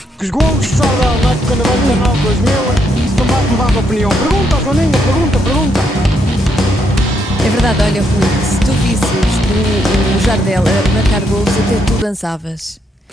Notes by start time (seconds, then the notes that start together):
0.40 C1 C2 G2, kick, open hi-hat
0.50 C1 C2 G2
0.61 muted distorted electric guitar stroke, muted fingered electric bass stroke, open hi-hat
0.72 C1 C2 G2
0.82 C1 C2 G2, snare, open hi-hat
0.92 muted distorted electric guitar stroke
1.01 D#1 D#2 A#2 D#3, kick, open hi-hat
1.22 G#1 G#2 D#3, kick, open hi-hat
1.32 muted distorted electric guitar stroke, muted fingered electric bass stroke
1.42 C1 C2 G2, snare, open hi-hat
1.53 C1 C2 G2
1.64 C1 C2 G2, snare, open hi-hat
1.74 C1 C2 G2
1.85 C1 C2 G2, open hi-hat
1.95 C1 C2 G2
2.05 C1 C2 G2, kick, open hi-hat
2.14 G1 G2 D3
2.25 A#1 A#2 F3, open hi-hat
2.34 C2 G2
2.39 C1
2.46 snare, open hi-hat
2.56 muted distorted electric guitar stroke, muted fingered electric bass stroke
2.66 C1 C2 G2, open hi-hat
2.76 G#1 G#2 D#3, kick
2.87 C1 C2 G2, open hi-hat
2.96 D#1 D#2 A#2
3.06 C1 C2 G2, open hi-hat
3.17 C1 C2 G2, kick
3.28 C1 C2 G2, snare, open hi-hat
3.48 C1 C2 G2, open hi-hat
3.58 C1 C2 G2
3.69 C1 C2 G2, kick, open hi-hat
3.79 C1 C2 G2
3.89 muted distorted electric guitar stroke, muted fingered electric bass stroke, open hi-hat
4.00 C1 C2 G2
4.10 C1 C2 G2, snare, open hi-hat
4.21 muted distorted electric guitar stroke
4.31 D#1 D#2 A#2 D#3, kick, open hi-hat
4.51 G#1 G#2 D#3, kick, open hi-hat
4.62 muted distorted electric guitar stroke
4.71 C1 C2 G2, snare, open hi-hat
4.83 C1 C2 G2
4.93 C1 C2 G2, snare, open hi-hat
5.03 C1 C2 G2
5.12 C1 C2 G2, open hi-hat
5.25 C1 C2 G2
5.33 C1 C2 G2, kick, open hi-hat
5.44 G1 G2 D3
5.54 A#1 A#2 F3, open hi-hat
5.64 C1 C2 G2
5.74 snare, open hi-hat
5.85 muted distorted electric guitar stroke
5.95 C1 C2 G2, open hi-hat
6.05 G#1 G#2 D#3, kick
6.15 C1 C2 G2, open hi-hat
6.26 D#1 D#2 A#2
6.35 C1 C2 G2, snare, open hi-hat
6.46 C1 C2 G2, kick
6.57 C1 C2 G2, snare, open hi-hat
6.76 C1 C2 G2, open hi-hat
6.87 C1 C2 G2
6.97 C1 C2 G2, kick, crash
7.08 C1 C2 G2
7.18 muted distorted electric guitar stroke, open hi-hat
7.28 C1 C2 G2
7.39 C1 C2 G2, snare, open hi-hat
7.51 muted distorted electric guitar stroke
7.60 D#1 D#2 A#2 D#3, kick, open hi-hat
7.80 G#1 G#2 D#3, kick, open hi-hat
7.90 muted distorted electric guitar stroke
8.00 C1 C2 G2, snare, open hi-hat
8.10 C1 C2 G2
8.20 C1 C2 G2, snare, open hi-hat
8.30 C1 C2 G2
8.40 C1 C2 G2, open hi-hat
8.50 C1 C2 G2
8.62 C1 C2 G2, kick, open hi-hat
8.71 G1 G2 D3
8.81 A#1 A#2 F3, open hi-hat
8.92 C1 C2 G2
9.01 snare, open hi-hat
9.13 muted distorted electric guitar stroke
9.23 A#1 A#2 F3 A#3, kick, open hi-hat
9.43 C1 C2 G2, kick, open hi-hat
9.54 F1 F2 C3
9.63 C1 C2 G2 C3, open hi-hat
9.83 G1 G2 D3, snare, open hi-hat
9.94 C1 C2 G2, kick
10.03 C2 C3 G3, open hi-hat
10.14 C1 C2 G2
10.24 C1 C2 G2, kick, open hi-hat
10.35 C1 C2 G2
10.45 muted distorted electric guitar stroke, open hi-hat
10.55 C1 C2 G2
10.65 C1 C2 G2, snare, open hi-hat
10.76 muted distorted electric guitar stroke
10.85 D#1 D#2 A#2 D#3, kick, open hi-hat
11.05 G#1 G#2 D#3, kick, open hi-hat
11.16 muted fingered electric bass stroke, muted distorted electric guitar stroke
11.27 C1 C2 G2, open hi-hat
11.37 C1 C2 G2
11.46 C1 C2 G2, snare, open hi-hat
11.56 C1 C2 G2
11.67 C1 C2 G2, open hi-hat
11.77 C1 C2 G2
11.86 C1 C2 G2, kick, open hi-hat
11.98 G1 G2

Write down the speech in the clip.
que os golos de Jardel na época 99-2000 se não vais mudar de opinião. Pergunta, Joaninha, pergunta, pergunta. É verdade, olha, Rui, se tu visses o, o Jardel a marcar golos, até tu dançavas.